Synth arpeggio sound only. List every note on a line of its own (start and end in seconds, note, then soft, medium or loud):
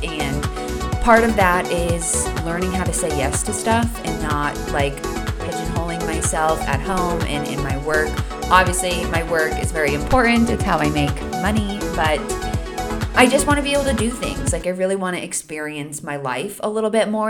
0.08 0.13 F#4 medium
0.20 0.28 F#5 loud
0.44 0.49 F#4 medium
0.56 0.64 F#5 loud
0.80 0.86 F#4 medium
0.92 1.00 F#5 loud
1.17 1.22 F#4 medium
1.29 1.36 F#5 loud
1.53 1.58 F#4 medium
1.65 1.73 F#5 loud
1.89 1.94 F#4 medium
2.01 2.09 F#5 loud
2.25 2.31 F#4 medium
2.38 2.45 F#5 loud
2.62 2.67 F#4 medium
2.74 2.82 F#5 loud
2.98 3.03 F#4 medium
3.10 3.18 F#5 loud
3.34 3.40 F#4 medium
3.46 3.54 F#5 loud
3.71 3.76 F#4 medium
3.95 4.00 F#4 medium
4.07 4.15 F#5 loud
4.31 4.36 F#4 medium
4.43 4.51 F#5 loud
4.67 4.73 F#4 medium
4.80 4.87 F#5 loud
5.04 5.09 F#4 medium
5.16 5.24 F#5 loud
5.40 5.45 F#4 medium
5.52 5.60 F#5 loud
5.76 5.81 F#4 medium
5.88 5.96 F#5 loud
6.13 6.18 F#4 medium
6.25 6.32 F#5 loud
6.49 6.54 F#4 medium
6.61 6.69 F#5 loud
6.85 6.90 F#4 medium
6.97 7.05 F#5 loud
7.21 7.27 F#4 medium
7.34 7.41 F#5 loud
7.58 7.63 F#4 medium
7.70 7.78 F#5 loud
7.94 7.99 F#4 medium
8.06 8.14 F#5 loud
8.30 8.35 F#4 medium
8.42 8.50 F#5 loud
8.67 8.72 F#4 medium
8.79 8.86 F#5 loud
9.03 9.08 F#4 medium
9.15 9.23 F#5 loud
9.39 9.44 F#4 medium
9.51 9.59 F#5 loud
9.76 9.81 F#4 medium
9.88 9.95 F#5 loud
10.12 10.17 F#4 medium
10.24 10.32 F#5 loud
10.48 10.53 F#4 medium
10.60 10.68 F#5 loud
10.84 10.90 F#4 medium
10.96 11.04 F#5 loud
11.21 11.26 F#4 medium
11.33 11.40 F#5 loud
11.57 11.62 F#4 medium
11.69 11.77 F#5 loud
11.93 11.98 F#4 medium
12.05 12.13 F#5 loud
12.30 12.35 F#4 medium
12.42 12.49 F#5 loud
12.66 12.71 F#4 medium
12.78 12.86 F#5 loud
13.02 13.07 F#4 medium
13.14 13.22 F#5 loud
13.38 13.44 F#4 medium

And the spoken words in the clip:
And part of that is learning how to say yes to stuff and not like pigeonholing myself at home and in my work. Obviously, my work is very important, it's how I make money. But I just want to be able to do things. Like, I really want to experience my life a little bit more.